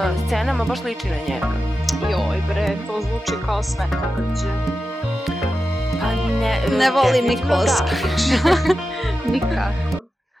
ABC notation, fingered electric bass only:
X:1
M:4/4
L:1/16
Q:"Swing 16ths" 1/4=120
K:Ebdor
V:1 name="Fingered electric bass" clef=bass
E,,4- E,, z3 B,,, z2 B,,,3 E,, z | E,,4- E,, z3 B,,, z2 B,,,2 B,,, D,,2 | B,,,4- B,,, z3 B,, z2 F,,3 B,,, z | B,,,4- B,,, z3 B,, z2 F,,3 E,, z |
E,,4- E,, z3 B,,, z2 B,,,3 E,, z |]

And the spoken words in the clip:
scenama baš liči na njega. Joj bre, Mhm. to zvuči kao svetogrđe. Pa ne, uh, Ne volim Nicolas da. Cage. Nikako.